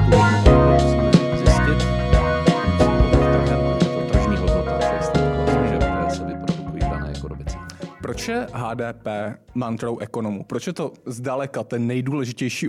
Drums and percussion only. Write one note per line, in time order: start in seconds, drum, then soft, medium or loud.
0.12 open hi-hat medium
0.12 muted conga soft
0.12 high conga medium
0.12 low conga medium
0.46 kick loud
0.46 closed hi-hat loud
0.46 low conga medium
0.65 high conga medium
0.79 closed hi-hat medium
1.13 snare loud
1.13 closed hi-hat medium
1.32 high conga medium
1.46 kick medium
1.46 closed hi-hat medium
1.46 muted conga soft
1.80 closed hi-hat medium
1.80 muted conga soft
2.13 kick medium
2.13 closed hi-hat medium
2.33 high conga medium
2.47 snare loud
2.47 closed hi-hat medium
2.80 closed hi-hat medium
2.80 muted conga soft
2.80 high conga medium
2.80 low conga medium
3.00 kick medium
3.13 kick loud
3.13 closed hi-hat loud
3.13 low conga medium
3.34 high conga medium
3.46 closed hi-hat medium
3.80 snare loud
3.80 closed hi-hat medium
3.80 muted conga soft
4.01 high conga medium
4.13 kick medium
4.13 closed hi-hat medium
4.35 snare soft
4.48 kick medium
4.48 closed hi-hat medium
4.48 muted conga soft
4.81 closed hi-hat medium
5.00 high conga medium
5.14 snare medium
5.14 closed hi-hat medium
5.14 muted conga soft
5.47 closed hi-hat medium
5.47 muted conga soft
5.47 high conga medium
5.47 low conga medium
5.81 kick loud
5.81 closed hi-hat medium
5.81 muted conga soft
5.81 low conga medium
6.01 high conga medium
6.14 closed hi-hat medium
6.48 snare loud
6.48 closed hi-hat medium
6.48 muted conga soft
6.68 high conga medium
6.81 kick medium
6.81 closed hi-hat medium
7.15 closed hi-hat medium
7.48 kick loud
7.48 closed hi-hat medium
7.48 muted conga soft
7.67 high conga medium
7.82 snare loud
7.82 closed hi-hat medium
7.82 muted conga soft
8.14 kick loud
8.14 closed hi-hat medium
8.14 high conga medium
8.14 low conga medium
8.48 closed hi-hat medium
8.48 low conga medium
8.67 high conga medium
8.81 closed hi-hat medium
8.81 muted conga soft
9.15 snare loud
9.15 closed hi-hat medium
9.35 high conga medium
9.48 kick medium
9.48 closed hi-hat medium
9.82 kick medium
9.82 closed hi-hat medium
9.82 muted conga soft
10.15 closed hi-hat medium
10.15 muted conga soft
10.35 high conga medium
10.48 snare loud
10.48 closed hi-hat medium
10.48 muted conga soft
10.81 open hi-hat medium
10.81 high conga medium
10.81 low conga medium